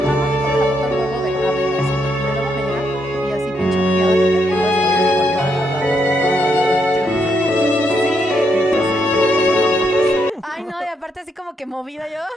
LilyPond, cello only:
\new Staff \with { instrumentName = "Cello" } { \time 4/4 \key fis \minor \tempo 4 = 70 a'4 fis'4 a'4 gis'4 | fis'4 gis'8 fis'8 a'8 b'8 a'4 | fis'8 d'8 e'8 fis'8 a'8 fis'4. | }